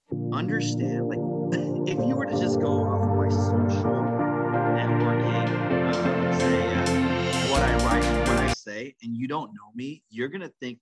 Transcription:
0.11 0.44 A#2 medium
0.11 1.96 A#2 medium
0.11 1.96 F3 medium
0.11 0.44 A#3 medium
0.11 1.96 D4 medium
0.11 0.33 D4 medium
0.11 0.44 D4 medium
0.11 0.33 F4 medium
0.11 0.44 F4 medium
0.11 1.96 A#4 medium
0.11 0.33 A#4 medium
0.11 0.44 A#4 medium
0.35 open hi-hat loud
0.46 0.79 A#2 medium
0.46 0.79 A#3 medium
0.46 0.79 D4 medium
0.46 0.79 F4 medium
0.46 0.79 A#4 loud
0.46 0.79 A#4 medium
0.80 1.94 A#2 medium
0.80 1.95 A#3 medium
0.80 1.95 D4 medium
0.80 1.02 D4 medium
0.80 1.02 F4 medium
0.80 1.95 F4 medium
0.80 1.96 G4 medium
0.80 1.02 C5 loud
0.80 open hi-hat loud
1.16 1.49 D4 medium
1.16 1.49 F4 medium
1.16 1.49 A#4 medium
1.28 open hi-hat loud
1.51 1.95 D4 medium
1.51 1.95 F4 medium
1.51 1.95 C5 medium
1.75 open hi-hat loud
1.97 2.30 G2 medium
1.97 3.82 G2 medium
1.97 3.82 G3 medium
1.97 2.30 A#3 medium
1.97 3.82 A#3 medium
1.97 2.19 A#3 medium
1.97 2.19 D4 medium
1.97 2.30 D4 medium
1.97 2.19 G4 medium
1.97 2.30 G4 medium
1.97 3.82 A4 medium
1.97 2.19 A4 medium
1.97 2.30 C5 medium
1.97 2.19 D5 medium
2.21 open hi-hat loud
2.32 2.65 G2 medium
2.32 2.65 A#3 medium
2.32 2.65 D4 medium
2.32 2.65 G4 medium
2.32 2.65 A4 medium
2.32 2.65 D5 loud
2.67 3.81 G2 medium
2.67 3.81 A#3 medium
2.67 2.88 A#3 medium
2.67 2.88 D4 medium
2.67 3.81 D4 medium
2.67 2.88 G4 medium
2.67 3.82 G4 medium
2.67 2.88 A4 medium
2.67 3.82 A4 medium
2.67 2.88 F5 loud
2.67 open hi-hat loud
3.03 3.35 A#3 medium
3.03 3.35 D4 medium
3.03 3.35 G4 medium
3.03 3.35 A4 medium
3.03 3.35 D5 medium
3.14 open hi-hat loud
3.37 3.81 A#3 medium
3.37 3.81 D4 medium
3.37 3.81 G4 medium
3.37 3.81 A4 medium
3.37 3.81 F5 medium
3.61 open hi-hat loud
3.83 4.16 A#2 medium
3.83 5.68 A#2 medium
3.83 7.52 F3 medium
3.83 4.16 A#3 medium
3.83 5.68 D4 medium
3.83 4.16 D4 medium
3.83 4.05 D4 medium
3.83 4.05 F4 medium
3.83 4.16 F4 medium
3.83 5.68 A#4 medium
3.83 4.05 A#4 medium
3.83 4.16 A#4 medium
4.07 open hi-hat loud
4.18 4.51 A#2 medium
4.18 4.51 A#3 medium
4.18 4.51 D4 medium
4.18 4.51 F4 medium
4.18 4.51 A#4 loud
4.18 4.51 A#4 medium
4.53 5.67 A#2 medium
4.53 5.67 A#3 medium
4.53 4.75 D4 medium
4.53 5.67 D4 medium
4.53 4.75 F4 medium
4.53 5.68 F4 medium
4.53 5.68 G4 medium
4.53 4.75 C5 loud
4.53 open hi-hat loud
4.89 5.21 D4 medium
4.89 5.21 F4 medium
4.89 5.21 A#4 medium
5.00 open hi-hat loud
5.24 5.67 D4 medium
5.24 5.67 F4 medium
5.24 5.67 C5 medium
5.47 open hi-hat loud
5.69 7.54 F2 medium
5.69 6.02 A3 medium
5.69 6.02 C4 medium
5.69 5.91 C4 medium
5.69 7.54 C4 medium
5.69 5.91 F4 medium
5.69 6.02 F4 medium
5.69 5.91 A4 medium
5.69 7.54 A4 medium
5.69 6.02 D5 medium
5.93 open hi-hat loud
6.04 6.37 A3 medium
6.04 6.37 C4 medium
6.04 6.37 F4 medium
6.04 6.37 A4 loud
6.04 6.37 C5 medium
6.39 7.53 A3 medium
6.39 7.53 C4 medium
6.39 6.61 C4 loud
6.39 6.61 F4 medium
6.39 7.54 F4 medium
6.39 7.54 A4 medium
6.39 6.61 C5 loud
6.39 open hi-hat loud
6.63 reverse cymbal medium
6.75 7.07 C4 medium
6.75 7.07 F4 medium
6.75 7.07 A4 medium
6.86 open hi-hat loud
7.10 7.30 C4 medium
7.10 7.30 F4 medium
7.10 7.30 C5 loud
7.33 7.46 C4 loud
7.33 7.46 F4 medium
7.33 7.46 C5 loud
7.33 open hi-hat loud
7.55 7.89 A#1 loud
7.55 7.88 A#2 medium
7.55 7.88 A#3 medium
7.55 8.54 A#3 medium
7.55 7.88 D4 medium
7.55 7.77 D4 medium
7.55 7.77 F4 medium
7.55 7.88 F4 medium
7.55 7.77 A#4 loud
7.55 7.88 A#4 medium
7.55 8.54 D5 medium
7.55 8.54 F5 medium
7.55 8.54 D6 medium
7.55 snare soft
7.55 closed hi-hat medium
7.55 riser medium
7.68 closed hi-hat soft
7.79 open hi-hat loud
7.90 8.24 A#1 loud
7.90 8.23 A#2 medium
7.90 8.23 A#3 medium
7.90 8.23 D4 medium
7.90 8.23 F4 medium
7.90 8.23 A#4 loud
7.90 8.23 A#4 medium
7.90 closed hi-hat medium
8.03 snare medium
8.03 closed hi-hat medium
8.14 closed hi-hat soft
8.25 8.54 A#1 medium
8.25 8.54 A#2 medium
8.25 8.54 A#3 medium
8.25 8.47 D4 loud
8.25 8.54 D4 medium
8.25 8.47 F4 medium
8.25 8.54 F4 medium
8.25 8.54 G4 medium
8.25 8.47 C5 loud
8.25 open hi-hat loud
8.38 closed hi-hat medium
8.49 snare medium
8.49 closed hi-hat medium

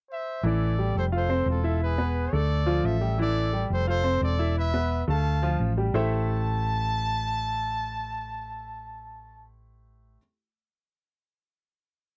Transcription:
0.11 0.42 C5 medium
0.11 0.43 E5 medium
0.43 0.91 A1 medium
0.43 0.72 E3 medium
0.43 0.72 E4 medium
0.43 0.96 A4 medium
0.43 0.97 D5 loud
0.78 1.06 G3 medium
0.78 1.07 G4 medium
0.95 1.43 F1 medium
0.95 1.04 A4 medium
0.95 1.05 C5 medium
1.12 1.26 F4 medium
1.12 1.46 A4 medium
1.12 1.46 C5 medium
1.12 1.27 F5 medium
1.29 1.58 C4 medium
1.29 1.58 C5 medium
1.46 2.27 E1 medium
1.50 1.83 F4 medium
1.50 1.83 A4 medium
1.63 1.92 E4 medium
1.63 1.92 E5 medium
1.83 2.30 G#4 medium
1.83 2.30 B4 medium
1.98 2.26 B3 medium
1.98 2.26 B4 medium
2.33 2.81 D2 medium
2.33 2.61 A3 medium
2.33 2.81 A4 medium
2.33 2.61 A4 medium
2.33 2.84 D5 loud
2.66 2.95 F3 medium
2.66 2.95 F4 medium
2.84 3.64 A1 loud
2.84 3.19 A4 medium
2.84 3.19 E5 medium
3.01 3.15 G3 medium
3.01 3.16 G4 medium
3.18 3.47 E3 medium
3.18 3.47 E4 medium
3.18 3.68 A4 medium
3.18 3.67 D5 loud
3.53 3.81 G3 medium
3.53 3.81 G4 medium
3.70 4.18 F1 medium
3.70 3.87 A4 medium
3.70 3.86 C5 medium
3.87 4.02 F4 medium
3.87 4.20 A4 medium
3.87 4.19 C5 loud
3.87 4.02 F5 medium
4.03 4.32 C4 medium
4.03 4.33 C5 medium
4.21 5.02 E1 medium
4.21 4.55 A4 medium
4.21 4.54 D5 loud
4.39 4.67 E4 medium
4.39 4.67 E5 medium
4.57 5.05 B4 medium
4.57 5.05 E5 loud
4.74 5.02 B3 medium
4.74 5.02 B4 medium
5.08 5.56 D2 loud
5.08 5.36 A3 medium
5.08 5.36 A4 medium
5.08 5.61 F5 medium
5.08 5.60 A5 loud
5.42 5.71 F3 medium
5.42 5.71 F4 medium
5.60 5.90 A1 loud
5.77 5.91 G3 medium
5.77 5.92 G4 medium
5.94 10.16 A1 medium
5.94 10.16 A3 medium
5.94 10.17 E4 medium
5.94 10.17 G4 medium
5.94 10.17 A4 medium
5.94 10.17 C5 medium
5.94 10.17 E5 medium
5.94 9.47 A5 loud

